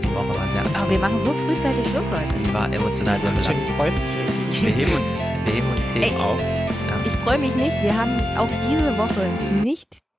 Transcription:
<<
  \new Staff \with { instrumentName = "Fiddle" } { \time 4/4 \key c \mixolydian \tempo 4 = 100 bes'8 d''8 c''4 bes'4. r8 | g'8 bes'8 a'4 g'4. r8 | c''8 e''8 d''4 c''8 e''8 d''4 | c''8 e''8 f''4 f''4. r8 | }
  \new Staff \with { instrumentName = "Overdriven electric guitar" } { \time 4/4 \key c \mixolydian c8 bes'8 e'8 c'8 bes'8 e'8 g8 e'8 | c8 bes'8 e'8 c'8 bes'8 e'8 g8 e'8 | f8 a'8 f'8 c'8 a'8 f'8 g8 f'8 | f8 a'8 f'8 c'8 a'8 f'8 g8 f'8 | }
  \new Staff \with { instrumentName = "Twelve-string acoustic guitar" } { \time 4/4 \key c \mixolydian <c e g bes e' g'>8 <g bes e' g'>8 <c e g bes e' g'>8 <g bes e' g'>8 <g bes e' g'>8 <bes e' g'>8 <c e g bes e' g'>8 <g bes e' g'>8 | <c e g bes e' g'>8 <g bes e' g'>8 <c e g bes e' g'>8 <g bes e' g'>8 <g bes e' g'>8 <g bes e' g'>8 <c e g bes e' g'>8 <g bes e' g'>8 | <f a c' f' g'>8 <c' f' g'>8 <f a c' f' g'>8 <c' f' g'>8 <a c' f' g'>8 <c' f' g'>8 <f a c' f' g'>8 <c' f' g'>8 | <f a c' f' g'>8 <c' f' g'>8 <f a c' f' g'>8 <c' f' g'>8 <a c' f' g'>8 <c' f' g'>8 <f a c' f' g'>8 <c' f' g'>8 | }
  \new Staff \with { instrumentName = "Fingered electric bass" } { \clef bass \time 4/4 \key c \mixolydian c,8 c,8 r8 g,,8 c8 c,8 c,8 c,8 | c,8 c,8 g,,8 c,8 c,8 c8 c8 g,,8 | f,,8 f,,8 c,8 c,8 f,8 f,,8 f,,8 f,,8 | f,,8 f,,8 c,8 f,,8 f,,8 f,8 f,8 d,8 | }
  \new DrumStaff \with { instrumentName = "Drums" } \drummode { \time 4/4 <hh bd>8 hh8 <hh sn>8 <hh bd>8 hh8 hh16 sn16 <hh sn>8 hh16 bd16 | <hh bd>8 hh8 <hh sn>8 <hh bd>8 hh8 <hh bd>8 <hh sn>8 hh8 | <hh bd>8 hh8 <hh sn>8 <hh bd>8 hh8 hh16 sn16 <hh sn>8 hh16 bd16 | <hh bd>8 hh8 <hh sn>8 <hh bd>8 hh8 <hh bd>8 <hh sn>8 hh8 | }
>>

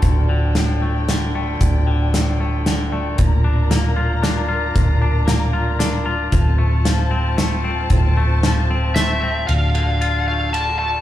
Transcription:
<<
  \new Staff \with { instrumentName = "Lead electric guitar" } { \time 3/4 \key d \minor \tempo 4 = 114 r2. | r2. | r2. | r2. |
r2. | r2 e''4 | f''4. f''8 a''8 a''8 | }
  \new Staff \with { instrumentName = "String section" } { \time 3/4 \key d \minor << { <f' a' g''>2.~ | <f' a' g''>2. | <f' bes' bes''>2.~ | <f' bes' bes''>2. |
<f' a' a''>2.~ | <f' a' a''>2. | <f' a' a''>2. | } \\ { d''2.~ | d''2.~ | d''2.~ | d''2. |
c''2.~ | c''2. | d''2. | } >> }
  \new Staff \with { instrumentName = "Clean electric guitar" } { \time 3/4 \key d \minor <d, a, d a>8 d8 a,8 a8 d8 a8 | d,8 d8 a,8 a8 d8 a8 | bes,8 d'8 bes8 f'8 d'8 f'8 | bes,8 d'8 bes8 f'8 d'8 f'8 |
f,8 a8 f8 c'8 a8 c'8 | f,8 a8 f8 c'8 a8 c'8 | d,8 d8 f'8 a8 d8 a8 | }
  \new Staff \with { instrumentName = "Fingered electric bass" } { \clef bass \time 3/4 \key d \minor d,,2. | d,,2. | d,,2. | d,,2. |
d,,2. | d,,2. | d,,2. | }
  \new DrumStaff \with { instrumentName = "Drums" } \drummode { \time 3/4 <hh bd>4 <hh sn>4 <hh sn>4 | <hh bd>4 <hh sn>4 <hh sn>4 | <hh bd>4 <hh sn>4 <hh sn>4 | <hh bd>4 <hh sn>4 <hh sn>4 |
<hh bd>4 <hh sn>4 <hh sn>4 | <hh bd>4 <hh sn>4 <hh sn>4 | cymr8 cymr8 cymr4 cymr4 | }
>>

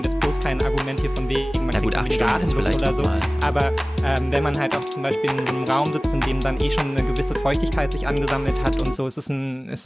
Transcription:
<<
  \new Staff \with { instrumentName = "Nylon-string guitar" } { \time 4/4 \key d \lydian \tempo 4 = 160 e'8 fis'4 a'8 r8 fis'4 gis'8 | e'8 fis'4 a'4 fis'8 e'8 fis'8 | e'8 fis'4 a'8 r8 fis'4 gis'8 | e'8 fis'4 a'4 fis'8 e'8 fis'8 |
e'8 fis'4 a'8 r8 fis'4 gis'8 | e'8 fis'4 a'4 fis'8 e'8 fis'8 | }
  \new Staff \with { instrumentName = "808-style bass" } { \clef bass \time 4/4 \key d \lydian fis,,8 fis,,4 fis,,8 r8 fis,,4. | fis,,8 fis,,2 fis,,8 fis,,8. a,,16 | d,8 d,4 d,4 d,4. | r1 |
fis,,8 fis,,4 fis,,8 r8 fis,,4. | fis,,8 fis,,2 fis,,8 fis,,8. r16 | }
  \new DrumStaff \with { instrumentName = "Drums" } \drummode { \time 4/4 hh8 hc8 hh8 hh8 <hc hh>8 hh8 hh8 <hh ss>8 | hh8 hh8 hh4 <hc hh>4 \tuplet 3/2 { hh16 hh16 hh16 hh16 r16 r16 } | hh8 hc8 hh8 hh8 <hc hh>8 hh8 hh8 <hh ss>8 | hh8 <hc hh>32 hh32 hh32 hh32 hh4 <hc hh>16 ss16 hc8 \tuplet 3/2 { hh16 hh16 hh16 hh16 r16 r16 } |
hh8 hc8 hh8 hh8 <hc hh>8 hh8 hh8 <hh ss>8 | hh8 hh8 hh4 <hc hh>4 \tuplet 3/2 { hh16 hh16 hh16 hh16 r16 r16 } | }
>>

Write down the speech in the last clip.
und jetzt bloß kein Argument hier von wegen, man ja, kriegt gut, weniger Atemluft oder so. Mal, ja. Aber ähm, wenn man halt auch zum Beispiel in so einem Raum sitzt, in dem dann eh schon eine gewisse Feuchtigkeit sich angesammelt hat und so, ist es ein, ist